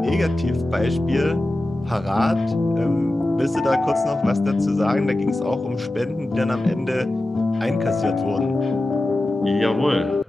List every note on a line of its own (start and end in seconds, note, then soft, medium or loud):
0.00 0.10 A3 soft
0.00 0.10 G5 soft
0.07 2.11 E2 medium
0.43 1.77 B2 soft
0.77 2.12 E3 soft
1.12 2.12 G3 soft
2.16 4.19 A2 medium
2.51 3.85 E3 soft
2.85 4.19 C#4 soft
3.20 4.21 E4 soft
3.55 3.70 A5 medium
3.72 3.88 F#5 medium
3.89 4.21 E5 medium
4.24 6.27 G2 medium
4.58 5.92 D3 soft
4.93 6.27 G3 soft
5.27 6.28 B3 soft
6.32 7.32 A2 medium
6.66 7.33 F#3 soft
7.00 7.34 A3 soft
7.35 8.35 A2 medium
7.69 8.36 E3 soft
7.69 7.85 C#5 soft
7.86 8.02 E5 medium
8.03 8.37 C#4 soft
8.03 8.35 F#5 medium
8.38 10.23 C3 medium
8.55 8.88 D4 soft
8.71 9.40 G3 soft
8.90 9.23 D4 soft
9.07 10.08 G4 soft
9.25 9.58 D4 soft
9.42 9.75 G3 medium
9.59 9.91 D4 soft
9.76 10.23 G3 soft
9.93 10.23 D4 soft
10.09 10.23 G4 soft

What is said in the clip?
Negativbeispiel parat. Ähm, willst du da kurz noch was dazu sagen? Da ging es auch um Spenden, die dann am Ende einkassiert wurden. Jawohl,